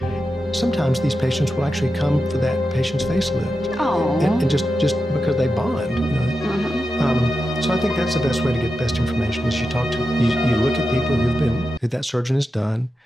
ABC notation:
X:1
M:3/4
L:1/8
Q:1/4=61
K:Fdor
V:1 name="Harp"
g4- g [cc']- | [cc']6 | z _d3 [cc']2- | [cc']3 f3 |]
V:2 name="Violin section"
c6 | c6 | e6 | e6 |]
V:3 name="Viola section"
[G,A,]6 | [G,A,]6 | [B,_G]6 | [B,_G]6 |]
V:4 name="Cello section" clef=bass
F,,6 | F,,6 | E,,6 | E,,6 |]
V:5 name="Double bass section" clef=bass
F,,,2 z4 | F,,,2 z4 | E,,2 z4 | E,,2 z4 |]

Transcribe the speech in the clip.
sometimes these patients will actually come for that patient's facelift oh and, and just just because they bond, you know. Um, so I think that's the best way to get best information is you talk to you, you look at people who've been who that surgeon has done.